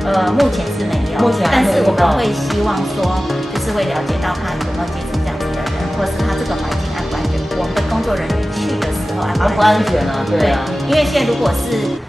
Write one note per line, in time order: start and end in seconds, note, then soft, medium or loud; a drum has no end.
0.00 1.16 G#3 medium
0.00 1.16 D#4 medium
0.00 8.26 D#4 medium
0.00 1.16 G#4 medium
0.00 1.96 G#4 medium
0.00 1.16 A#4 medium
0.00 1.96 A#4 medium
0.00 1.16 D#5 medium
0.00 closed hi-hat soft
0.14 0.25 G#2 medium
0.14 closed hi-hat medium
0.27 0.38 G#2 loud
0.27 closed hi-hat soft
0.40 0.62 G#1 medium
0.40 kick loud
0.40 clap loud
0.40 closed hi-hat medium
0.53 closed hi-hat soft
0.53 high tom medium
0.66 0.77 G#2 medium
0.66 closed hi-hat medium
0.79 0.90 G#2 medium
0.79 closed hi-hat soft
0.93 1.14 G#1 loud
0.93 kick loud
0.93 closed hi-hat medium
1.06 closed hi-hat soft
1.19 1.41 G#2 loud
1.19 1.95 G#3 medium
1.19 1.95 D#4 medium
1.19 1.95 G#4 medium
1.19 1.95 A#4 medium
1.19 1.95 D#5 medium
1.19 closed hi-hat medium
1.32 closed hi-hat soft
1.45 1.67 G#1 medium
1.45 kick loud
1.45 clap loud
1.45 closed hi-hat medium
1.59 closed hi-hat soft
1.59 high tom medium
1.72 1.83 G#2 medium
1.72 closed hi-hat soft
1.85 1.96 G#2 medium
1.85 closed hi-hat soft
1.98 2.20 C#2 medium
1.98 3.27 C#3 medium
1.98 3.27 D#4 medium
1.98 3.27 F4 medium
1.98 4.07 F4 medium
1.98 3.27 G#4 medium
1.98 3.27 C#5 medium
1.98 4.07 C#5 medium
1.98 kick loud
1.98 closed hi-hat medium
2.11 closed hi-hat soft
2.24 2.35 C#3 medium
2.24 closed hi-hat medium
2.38 2.48 C#3 medium
2.38 closed hi-hat soft
2.51 2.72 C#2 medium
2.51 kick loud
2.51 clap loud
2.51 closed hi-hat medium
2.64 closed hi-hat soft
2.77 2.88 C#3 medium
2.77 closed hi-hat medium
2.90 3.01 C#3 medium
2.90 closed hi-hat soft
3.03 3.25 C#2 medium
3.03 kick loud
3.03 closed hi-hat medium
3.17 closed hi-hat soft
3.30 3.40 C#3 medium
3.30 4.06 C#3 medium
3.30 4.06 D#4 medium
3.30 4.06 F4 medium
3.30 4.06 G#4 medium
3.30 4.06 C#5 medium
3.30 closed hi-hat medium
3.43 closed hi-hat soft
3.56 3.67 C#2 loud
3.56 kick medium
3.56 clap loud
3.56 closed hi-hat medium
3.69 clap soft
3.69 closed hi-hat soft
3.82 3.93 C#3 medium
3.82 closed hi-hat soft
3.82 high tom medium
3.95 4.06 C#3 medium
3.95 closed hi-hat soft
4.09 4.30 D#2 loud
4.09 5.37 D#3 medium
4.09 5.37 D#4 medium
4.09 8.26 G4 medium
4.09 5.37 G4 medium
4.09 5.37 A#4 medium
4.09 8.26 D5 medium
4.09 5.37 D5 medium
4.09 kick loud
4.09 closed hi-hat medium
4.22 closed hi-hat soft
4.35 4.46 D#1 medium
4.35 closed hi-hat medium
4.48 4.59 D#1 medium
4.48 closed hi-hat soft
4.61 4.83 D#2 medium
4.61 kick loud
4.61 clap loud
4.61 closed hi-hat medium
4.75 closed hi-hat soft
4.75 high tom medium
4.87 4.98 D#1 medium
4.87 closed hi-hat medium
5.01 5.12 D#1 loud
5.01 closed hi-hat soft
5.14 5.36 D#2 medium
5.14 kick loud
5.14 closed hi-hat medium
5.27 closed hi-hat soft
5.40 5.62 D#1 medium
5.40 6.16 D#3 medium
5.40 6.16 D#4 medium
5.40 6.16 G4 medium
5.40 6.16 A#4 medium
5.40 6.16 D5 medium
5.40 closed hi-hat medium
5.54 closed hi-hat soft
5.67 5.88 D#2 medium
5.67 kick loud
5.67 clap loud
5.67 closed hi-hat medium
5.80 closed hi-hat soft
5.80 high tom medium
5.93 6.04 D#1 medium
5.93 closed hi-hat soft
6.06 6.17 D#1 medium
6.06 closed hi-hat soft
6.19 6.41 D#2 medium
6.19 7.48 D#3 medium
6.19 7.48 D#4 medium
6.19 7.48 G4 medium
6.19 7.48 A#4 medium
6.19 7.48 D5 medium
6.19 kick loud
6.19 closed hi-hat medium
6.32 closed hi-hat soft
6.45 6.56 D#1 medium
6.45 closed hi-hat medium
6.59 6.69 D#1 medium
6.59 closed hi-hat soft
6.72 6.93 D#2 medium
6.72 kick medium
6.72 clap loud
6.72 closed hi-hat medium
6.85 closed hi-hat soft
6.98 7.09 D#1 medium
6.98 closed hi-hat medium
7.11 7.22 D#1 medium
7.11 closed hi-hat soft
7.24 7.46 D#2 loud
7.24 kick loud
7.24 closed hi-hat medium
7.38 closed hi-hat soft
7.51 7.72 D#1 loud
7.51 8.27 D#3 medium
7.51 8.27 D#4 medium
7.51 8.27 G4 medium
7.51 8.27 A#4 medium
7.51 8.27 D5 medium
7.51 closed hi-hat medium
7.64 closed hi-hat soft
7.77 7.99 D#2 medium
7.77 kick medium
7.77 clap loud
7.77 closed hi-hat medium
7.90 clap soft
7.90 closed hi-hat soft
8.03 8.14 D#1 medium
8.03 closed hi-hat soft
8.17 8.27 D#1 medium
8.17 closed hi-hat soft
8.30 8.51 G#1 medium
8.30 9.58 G#3 medium
8.30 11.98 D#4 medium
8.30 9.58 D#4 medium
8.30 10.38 G#4 medium
8.30 9.58 G#4 medium
8.30 10.38 A#4 medium
8.30 9.58 A#4 medium
8.30 9.58 D#5 medium
8.30 kick loud
8.30 closed hi-hat medium
8.43 closed hi-hat soft
8.56 8.67 G#2 medium
8.56 closed hi-hat medium
8.69 8.80 G#2 medium
8.69 closed hi-hat soft
8.82 9.04 G#1 medium
8.82 kick medium
8.82 clap loud
8.82 closed hi-hat medium
8.96 closed hi-hat soft
8.96 high tom medium
9.09 9.20 G#2 medium
9.09 closed hi-hat medium
9.22 9.33 G#2 medium
9.22 closed hi-hat soft
9.35 9.57 G#1 loud
9.35 kick loud
9.35 closed hi-hat medium
9.48 closed hi-hat soft
9.61 9.83 G#2 loud
9.61 10.37 G#3 medium
9.61 10.37 D#4 medium
9.61 10.37 G#4 medium
9.61 10.37 A#4 medium
9.61 10.37 D#5 medium
9.61 closed hi-hat medium
9.75 closed hi-hat soft
9.88 10.09 G#1 medium
9.88 kick medium
9.88 clap loud
9.88 closed hi-hat medium
10.01 closed hi-hat soft
10.01 high tom medium
10.14 10.25 G#2 medium
10.14 closed hi-hat soft
10.27 10.38 G#2 medium
10.27 closed hi-hat soft
10.40 10.62 C#2 medium
10.40 11.69 C#3 medium
10.40 11.69 D#4 medium
10.40 11.69 F4 medium
10.40 11.98 F4 medium
10.40 11.69 G#4 medium
10.40 11.69 C#5 medium
10.40 11.98 C#5 medium
10.40 kick loud
10.40 closed hi-hat medium
10.54 closed hi-hat soft
10.67 10.77 C#3 medium
10.67 closed hi-hat medium
10.67 high tom medium
10.80 10.91 C#3 medium
10.80 closed hi-hat soft
10.93 11.15 C#2 medium
10.93 kick medium
10.93 clap loud
10.93 closed hi-hat medium
11.06 closed hi-hat soft
11.06 high tom medium
11.19 11.30 C#3 medium
11.19 closed hi-hat medium
11.32 11.43 C#3 medium
11.32 closed hi-hat soft
11.46 11.67 C#2 medium
11.46 kick loud
11.46 closed hi-hat medium
11.59 closed hi-hat soft
11.72 11.93 C#3 loud
11.72 closed hi-hat medium
11.85 closed hi-hat soft